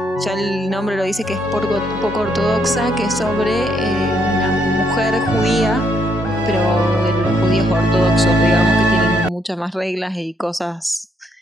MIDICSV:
0, 0, Header, 1, 13, 480
1, 0, Start_track
1, 0, Key_signature, 3, "minor"
1, 0, Tempo, 546448
1, 1097, Time_signature, 4, 2, 24, 8
1, 1097, Tempo, 506329
1, 3497, Tempo, 496689
1, 8818, End_track
2, 0, Start_track
2, 0, Title_t, "Flute"
2, 0, Program_c, 0, 73
2, 0, Note_on_c, 0, 81, 48
2, 828, Note_off_c, 0, 81, 0
2, 8818, End_track
3, 0, Start_track
3, 0, Title_t, "Oboe"
3, 0, Program_c, 1, 68
3, 0, Note_on_c, 1, 81, 48
3, 132, Note_off_c, 1, 81, 0
3, 137, Note_on_c, 1, 83, 55
3, 372, Note_off_c, 1, 83, 0
3, 377, Note_on_c, 1, 81, 49
3, 486, Note_off_c, 1, 81, 0
3, 618, Note_on_c, 1, 80, 49
3, 728, Note_off_c, 1, 80, 0
3, 857, Note_on_c, 1, 78, 49
3, 1079, Note_off_c, 1, 78, 0
3, 1084, Note_on_c, 1, 73, 69
3, 1580, Note_on_c, 1, 71, 67
3, 1594, Note_off_c, 1, 73, 0
3, 2040, Note_off_c, 1, 71, 0
3, 2046, Note_on_c, 1, 73, 74
3, 2522, Note_on_c, 1, 71, 70
3, 2536, Note_off_c, 1, 73, 0
3, 3006, Note_on_c, 1, 73, 74
3, 3020, Note_off_c, 1, 71, 0
3, 3494, Note_off_c, 1, 73, 0
3, 3500, Note_on_c, 1, 81, 85
3, 4934, Note_on_c, 1, 78, 92
3, 4948, Note_off_c, 1, 81, 0
3, 5422, Note_on_c, 1, 76, 74
3, 5437, Note_off_c, 1, 78, 0
3, 5886, Note_on_c, 1, 80, 89
3, 5901, Note_off_c, 1, 76, 0
3, 6364, Note_off_c, 1, 80, 0
3, 6372, Note_on_c, 1, 74, 87
3, 6845, Note_on_c, 1, 76, 90
3, 6859, Note_off_c, 1, 74, 0
3, 7167, Note_off_c, 1, 76, 0
3, 7336, Note_on_c, 1, 81, 112
3, 8776, Note_on_c, 1, 78, 107
3, 8791, Note_off_c, 1, 81, 0
3, 8818, Note_off_c, 1, 78, 0
3, 8818, End_track
4, 0, Start_track
4, 0, Title_t, "Violin section"
4, 0, Program_c, 2, 48
4, 1088, Note_on_c, 2, 69, 60
4, 1539, Note_off_c, 2, 69, 0
4, 1567, Note_on_c, 2, 68, 57
4, 2036, Note_off_c, 2, 68, 0
4, 2052, Note_on_c, 2, 68, 62
4, 2518, Note_off_c, 2, 68, 0
4, 2528, Note_on_c, 2, 68, 62
4, 2994, Note_off_c, 2, 68, 0
4, 3017, Note_on_c, 2, 69, 63
4, 3505, Note_off_c, 2, 69, 0
4, 3506, Note_on_c, 2, 78, 77
4, 4905, Note_off_c, 2, 78, 0
4, 4938, Note_on_c, 2, 74, 79
4, 5399, Note_off_c, 2, 74, 0
4, 5417, Note_on_c, 2, 73, 61
4, 5879, Note_off_c, 2, 73, 0
4, 5892, Note_on_c, 2, 76, 80
4, 6357, Note_off_c, 2, 76, 0
4, 6370, Note_on_c, 2, 71, 79
4, 6838, Note_off_c, 2, 71, 0
4, 6845, Note_on_c, 2, 73, 78
4, 7330, Note_off_c, 2, 73, 0
4, 7347, Note_on_c, 2, 76, 96
4, 8752, Note_off_c, 2, 76, 0
4, 8784, Note_on_c, 2, 73, 90
4, 8818, Note_off_c, 2, 73, 0
4, 8818, End_track
5, 0, Start_track
5, 0, Title_t, "Violin section"
5, 0, Program_c, 3, 48
5, 1103, Note_on_c, 3, 73, 52
5, 2015, Note_off_c, 3, 73, 0
5, 2052, Note_on_c, 3, 71, 55
5, 2966, Note_off_c, 3, 71, 0
5, 3019, Note_on_c, 3, 69, 57
5, 5851, Note_off_c, 3, 69, 0
5, 5886, Note_on_c, 3, 71, 65
5, 6807, Note_off_c, 3, 71, 0
5, 6847, Note_on_c, 3, 69, 71
5, 8818, Note_off_c, 3, 69, 0
5, 8818, End_track
6, 0, Start_track
6, 0, Title_t, "Harp"
6, 0, Program_c, 4, 46
6, 0, Note_on_c, 4, 42, 44
6, 0, Note_on_c, 4, 57, 33
6, 0, Note_on_c, 4, 73, 41
6, 0, Note_on_c, 4, 78, 41
6, 128, Note_on_c, 4, 49, 36
6, 362, Note_off_c, 4, 57, 0
6, 372, Note_on_c, 4, 57, 34
6, 604, Note_off_c, 4, 73, 0
6, 615, Note_on_c, 4, 73, 39
6, 846, Note_off_c, 4, 78, 0
6, 856, Note_on_c, 4, 78, 42
6, 1075, Note_off_c, 4, 42, 0
6, 1085, Note_on_c, 4, 42, 51
6, 1110, Note_off_c, 4, 49, 0
6, 1199, Note_off_c, 4, 57, 0
6, 1211, Note_on_c, 4, 57, 41
6, 1336, Note_on_c, 4, 66, 39
6, 1452, Note_on_c, 4, 69, 47
6, 1575, Note_on_c, 4, 85, 46
6, 1680, Note_off_c, 4, 78, 0
6, 1691, Note_on_c, 4, 78, 44
6, 1798, Note_off_c, 4, 69, 0
6, 1810, Note_on_c, 4, 69, 44
6, 1914, Note_off_c, 4, 73, 0
6, 1926, Note_on_c, 4, 73, 41
6, 2048, Note_on_c, 4, 41, 51
6, 2063, Note_off_c, 4, 42, 0
6, 2066, Note_off_c, 4, 57, 0
6, 2067, Note_off_c, 4, 78, 0
6, 2068, Note_off_c, 4, 66, 0
6, 2068, Note_off_c, 4, 69, 0
6, 2165, Note_on_c, 4, 59, 39
6, 2290, Note_on_c, 4, 68, 41
6, 2410, Note_on_c, 4, 71, 42
6, 2516, Note_off_c, 4, 85, 0
6, 2527, Note_on_c, 4, 85, 47
6, 2645, Note_on_c, 4, 80, 48
6, 2756, Note_off_c, 4, 71, 0
6, 2767, Note_on_c, 4, 71, 46
6, 2871, Note_off_c, 4, 73, 0
6, 2882, Note_on_c, 4, 73, 43
6, 2999, Note_on_c, 4, 42, 52
6, 3020, Note_off_c, 4, 59, 0
6, 3021, Note_off_c, 4, 41, 0
6, 3023, Note_off_c, 4, 68, 0
6, 3023, Note_off_c, 4, 80, 0
6, 3024, Note_off_c, 4, 71, 0
6, 3129, Note_on_c, 4, 57, 42
6, 3251, Note_on_c, 4, 66, 42
6, 3379, Note_on_c, 4, 69, 50
6, 3492, Note_off_c, 4, 85, 0
6, 3504, Note_on_c, 4, 85, 50
6, 3622, Note_on_c, 4, 78, 48
6, 3725, Note_off_c, 4, 69, 0
6, 3736, Note_on_c, 4, 69, 49
6, 3850, Note_off_c, 4, 73, 0
6, 3861, Note_on_c, 4, 73, 48
6, 3981, Note_on_c, 4, 49, 43
6, 4084, Note_off_c, 4, 57, 0
6, 4096, Note_on_c, 4, 57, 43
6, 4212, Note_off_c, 4, 66, 0
6, 4224, Note_on_c, 4, 66, 45
6, 4331, Note_off_c, 4, 69, 0
6, 4343, Note_on_c, 4, 69, 44
6, 4447, Note_off_c, 4, 85, 0
6, 4458, Note_on_c, 4, 85, 52
6, 4562, Note_off_c, 4, 78, 0
6, 4573, Note_on_c, 4, 78, 47
6, 4684, Note_off_c, 4, 69, 0
6, 4695, Note_on_c, 4, 69, 49
6, 4797, Note_off_c, 4, 73, 0
6, 4808, Note_on_c, 4, 73, 47
6, 4927, Note_on_c, 4, 45, 58
6, 4946, Note_off_c, 4, 42, 0
6, 4948, Note_off_c, 4, 78, 0
6, 4949, Note_off_c, 4, 49, 0
6, 4951, Note_off_c, 4, 66, 0
6, 5036, Note_off_c, 4, 57, 0
6, 5047, Note_on_c, 4, 57, 47
6, 5168, Note_on_c, 4, 64, 45
6, 5279, Note_off_c, 4, 69, 0
6, 5291, Note_on_c, 4, 69, 55
6, 5394, Note_off_c, 4, 85, 0
6, 5406, Note_on_c, 4, 85, 52
6, 5525, Note_on_c, 4, 76, 52
6, 5630, Note_off_c, 4, 69, 0
6, 5642, Note_on_c, 4, 69, 51
6, 5753, Note_off_c, 4, 73, 0
6, 5765, Note_on_c, 4, 73, 49
6, 5885, Note_on_c, 4, 44, 61
6, 5900, Note_off_c, 4, 45, 0
6, 5900, Note_off_c, 4, 69, 0
6, 5901, Note_off_c, 4, 57, 0
6, 5901, Note_off_c, 4, 85, 0
6, 5902, Note_off_c, 4, 73, 0
6, 6004, Note_on_c, 4, 59, 48
6, 6112, Note_off_c, 4, 64, 0
6, 6123, Note_on_c, 4, 64, 50
6, 6238, Note_on_c, 4, 71, 52
6, 6360, Note_on_c, 4, 86, 59
6, 6463, Note_off_c, 4, 76, 0
6, 6474, Note_on_c, 4, 76, 54
6, 6584, Note_off_c, 4, 71, 0
6, 6595, Note_on_c, 4, 71, 55
6, 6728, Note_on_c, 4, 74, 55
6, 6837, Note_on_c, 4, 45, 61
6, 6859, Note_off_c, 4, 71, 0
6, 6862, Note_off_c, 4, 86, 0
6, 6864, Note_off_c, 4, 44, 0
6, 6864, Note_off_c, 4, 59, 0
6, 6865, Note_off_c, 4, 74, 0
6, 6965, Note_on_c, 4, 57, 50
6, 7079, Note_off_c, 4, 64, 0
6, 7091, Note_on_c, 4, 64, 55
6, 7213, Note_on_c, 4, 69, 57
6, 7343, Note_on_c, 4, 85, 62
6, 7447, Note_off_c, 4, 76, 0
6, 7458, Note_on_c, 4, 76, 57
6, 7566, Note_off_c, 4, 69, 0
6, 7578, Note_on_c, 4, 69, 63
6, 7697, Note_on_c, 4, 73, 59
6, 7817, Note_on_c, 4, 52, 56
6, 7919, Note_off_c, 4, 57, 0
6, 7931, Note_on_c, 4, 57, 56
6, 8037, Note_off_c, 4, 64, 0
6, 8048, Note_on_c, 4, 64, 59
6, 8166, Note_off_c, 4, 69, 0
6, 8178, Note_on_c, 4, 69, 58
6, 8283, Note_off_c, 4, 85, 0
6, 8295, Note_on_c, 4, 85, 71
6, 8405, Note_off_c, 4, 76, 0
6, 8416, Note_on_c, 4, 76, 64
6, 8524, Note_off_c, 4, 69, 0
6, 8535, Note_on_c, 4, 69, 63
6, 8642, Note_off_c, 4, 73, 0
6, 8654, Note_on_c, 4, 73, 61
6, 8771, Note_on_c, 4, 42, 73
6, 8793, Note_off_c, 4, 45, 0
6, 8797, Note_off_c, 4, 52, 0
6, 8818, Note_off_c, 4, 42, 0
6, 8818, Note_off_c, 4, 57, 0
6, 8818, Note_off_c, 4, 64, 0
6, 8818, Note_off_c, 4, 69, 0
6, 8818, Note_off_c, 4, 73, 0
6, 8818, Note_off_c, 4, 76, 0
6, 8818, Note_off_c, 4, 85, 0
6, 8818, End_track
7, 0, Start_track
7, 0, Title_t, "Clarinet"
7, 0, Program_c, 5, 71
7, 0, Note_on_c, 5, 66, 70
7, 588, Note_off_c, 5, 66, 0
7, 8818, End_track
8, 0, Start_track
8, 0, Title_t, "Viola section"
8, 0, Program_c, 6, 48
8, 1092, Note_on_c, 6, 69, 47
8, 1098, Note_on_c, 6, 57, 47
8, 2010, Note_off_c, 6, 69, 0
8, 2013, Note_off_c, 6, 57, 0
8, 2040, Note_on_c, 6, 68, 54
8, 2044, Note_on_c, 6, 61, 52
8, 2960, Note_off_c, 6, 68, 0
8, 3002, Note_on_c, 6, 66, 54
8, 4890, Note_off_c, 6, 66, 0
8, 4932, Note_on_c, 6, 64, 63
8, 5840, Note_off_c, 6, 61, 0
8, 5882, Note_on_c, 6, 62, 64
8, 6804, Note_off_c, 6, 62, 0
8, 6852, Note_on_c, 6, 61, 68
8, 8740, Note_off_c, 6, 64, 0
8, 8777, Note_on_c, 6, 64, 74
8, 8818, Note_off_c, 6, 61, 0
8, 8818, Note_off_c, 6, 64, 0
8, 8818, End_track
9, 0, Start_track
9, 0, Title_t, "French horn section"
9, 0, Program_c, 7, 60
9, 1104, Note_on_c, 7, 69, 50
9, 1108, Note_on_c, 7, 61, 50
9, 2016, Note_off_c, 7, 69, 0
9, 2018, Note_off_c, 7, 61, 0
9, 2060, Note_on_c, 7, 59, 50
9, 2060, Note_on_c, 7, 68, 51
9, 2989, Note_off_c, 7, 68, 0
9, 2998, Note_on_c, 7, 61, 54
9, 3000, Note_on_c, 7, 66, 55
9, 3008, Note_off_c, 7, 59, 0
9, 4923, Note_on_c, 7, 64, 57
9, 4928, Note_off_c, 7, 66, 0
9, 5841, Note_off_c, 7, 61, 0
9, 5873, Note_on_c, 7, 62, 62
9, 6819, Note_off_c, 7, 62, 0
9, 6821, Note_on_c, 7, 61, 73
9, 8607, Note_off_c, 7, 61, 0
9, 8607, Note_off_c, 7, 64, 0
9, 8771, Note_on_c, 7, 64, 77
9, 8775, Note_on_c, 7, 57, 75
9, 8818, Note_off_c, 7, 57, 0
9, 8818, Note_off_c, 7, 64, 0
9, 8818, End_track
10, 0, Start_track
10, 0, Title_t, "Bassoon"
10, 0, Program_c, 8, 70
10, 0, Note_on_c, 8, 54, 53
10, 831, Note_off_c, 8, 54, 0
10, 8818, End_track
11, 0, Start_track
11, 0, Title_t, "Timpani"
11, 0, Program_c, 10, 47
11, 4935, Note_on_c, 10, 45, 76
11, 5608, Note_off_c, 10, 45, 0
11, 6844, Note_on_c, 10, 45, 76
11, 7541, Note_off_c, 10, 45, 0
11, 8818, End_track
12, 0, Start_track
12, 0, Title_t, "Cello section"
12, 0, Program_c, 11, 48
12, 1096, Note_on_c, 11, 42, 52
12, 2012, Note_off_c, 11, 42, 0
12, 2051, Note_on_c, 11, 41, 56
12, 3003, Note_off_c, 11, 41, 0
12, 3007, Note_on_c, 11, 42, 57
12, 4931, Note_off_c, 11, 42, 0
12, 4931, Note_on_c, 11, 45, 57
12, 5863, Note_off_c, 11, 45, 0
12, 5881, Note_on_c, 11, 44, 62
12, 6843, Note_off_c, 11, 44, 0
12, 6846, Note_on_c, 11, 45, 68
12, 8769, Note_on_c, 11, 42, 74
12, 8778, Note_off_c, 11, 45, 0
12, 8818, Note_off_c, 11, 42, 0
12, 8818, End_track
13, 0, Start_track
13, 0, Title_t, "Double bass section"
13, 0, Program_c, 12, 48
13, 1095, Note_on_c, 12, 30, 53
13, 2012, Note_off_c, 12, 30, 0
13, 2051, Note_on_c, 12, 29, 51
13, 3003, Note_off_c, 12, 29, 0
13, 3009, Note_on_c, 12, 30, 55
13, 4933, Note_off_c, 12, 30, 0
13, 4935, Note_on_c, 12, 33, 57
13, 5866, Note_off_c, 12, 33, 0
13, 5887, Note_on_c, 12, 32, 60
13, 6844, Note_on_c, 12, 33, 72
13, 6846, Note_off_c, 12, 32, 0
13, 8773, Note_on_c, 12, 30, 77
13, 8777, Note_off_c, 12, 33, 0
13, 8818, Note_off_c, 12, 30, 0
13, 8818, End_track
0, 0, End_of_file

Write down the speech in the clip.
ya el nombre lo dice que es poco, poco ortodoxa, que es sobre eh, una mujer judía, pero de los judíos ortodoxos, digamos, que tienen muchas más reglas y cosas